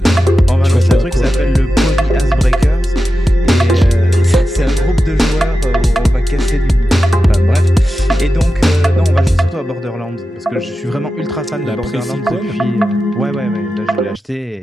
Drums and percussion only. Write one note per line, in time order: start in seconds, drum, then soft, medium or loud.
0.05 snare loud
0.05 closed hi-hat medium
0.17 closed hi-hat soft
0.17 low woodblock medium
0.27 closed hi-hat soft
0.38 kick loud
0.48 closed hi-hat medium
0.70 open hi-hat medium
0.81 closed hi-hat soft
0.91 kick loud
0.91 closed hi-hat medium
1.12 closed hi-hat medium
1.24 snare soft
1.34 closed hi-hat medium
1.55 kick medium
1.55 closed hi-hat soft
1.77 snare loud
1.77 closed hi-hat medium
1.89 closed hi-hat soft
1.98 closed hi-hat soft
1.98 low woodblock medium
2.20 closed hi-hat medium
2.32 low woodblock medium
2.41 kick medium
2.41 open hi-hat medium
2.53 closed hi-hat soft
2.53 low woodblock medium
2.63 kick loud
2.63 closed hi-hat medium
2.84 closed hi-hat medium
2.96 snare soft
3.05 closed hi-hat medium
3.27 kick medium
3.27 closed hi-hat soft
3.48 snare loud
3.48 closed hi-hat medium
3.60 closed hi-hat soft
3.60 low woodblock medium
3.70 closed hi-hat soft
3.81 kick loud
3.91 closed hi-hat medium
4.12 open hi-hat medium
4.24 closed hi-hat soft
4.34 kick loud
4.34 closed hi-hat medium
4.55 closed hi-hat medium
4.67 snare soft
4.77 closed hi-hat medium
4.98 kick medium
4.98 closed hi-hat medium
5.20 snare loud
5.20 closed hi-hat medium
5.31 closed hi-hat soft
5.41 closed hi-hat medium
5.41 low woodblock medium
5.62 closed hi-hat medium
5.74 low woodblock medium
5.84 kick medium
5.84 open hi-hat loud
5.96 closed hi-hat soft
5.96 low woodblock medium
6.05 kick loud
6.05 closed hi-hat medium
6.27 closed hi-hat medium
6.39 snare soft
6.48 closed hi-hat medium
6.70 kick medium
6.70 closed hi-hat medium
6.91 snare loud
6.91 closed hi-hat medium
7.03 closed hi-hat soft
7.03 low woodblock medium
7.13 closed hi-hat medium
7.24 kick loud
7.34 closed hi-hat medium
7.55 open hi-hat loud
7.67 closed hi-hat soft
7.77 kick loud
7.77 closed hi-hat medium
7.98 closed hi-hat medium
8.10 snare soft
8.10 low woodblock medium
8.20 closed hi-hat medium
8.41 kick medium
8.41 open hi-hat medium
8.63 snare loud
8.63 closed hi-hat medium
8.75 closed hi-hat soft
8.84 closed hi-hat medium
8.84 low woodblock medium
9.06 closed hi-hat medium
9.17 low woodblock medium
9.27 kick medium
9.27 open hi-hat loud
9.39 closed hi-hat soft
9.39 low woodblock medium
9.48 closed hi-hat medium
9.70 closed hi-hat medium
9.91 closed hi-hat medium
10.13 closed hi-hat medium
10.34 closed hi-hat medium
10.46 closed hi-hat soft
10.46 low woodblock medium
10.55 closed hi-hat soft
10.77 closed hi-hat medium
10.98 closed hi-hat soft
11.10 closed hi-hat soft
11.20 closed hi-hat medium
11.41 closed hi-hat medium
11.62 closed hi-hat medium
11.84 closed hi-hat soft
12.05 closed hi-hat medium
12.17 closed hi-hat soft
12.27 closed hi-hat soft
12.27 low woodblock medium
12.48 closed hi-hat medium
12.60 low woodblock soft
12.69 closed hi-hat soft
12.81 closed hi-hat soft
12.81 low woodblock medium
12.91 closed hi-hat medium
13.12 closed hi-hat medium
13.34 closed hi-hat medium
13.55 closed hi-hat soft
13.77 closed hi-hat medium
13.89 closed hi-hat soft
13.89 low woodblock medium
13.98 closed hi-hat soft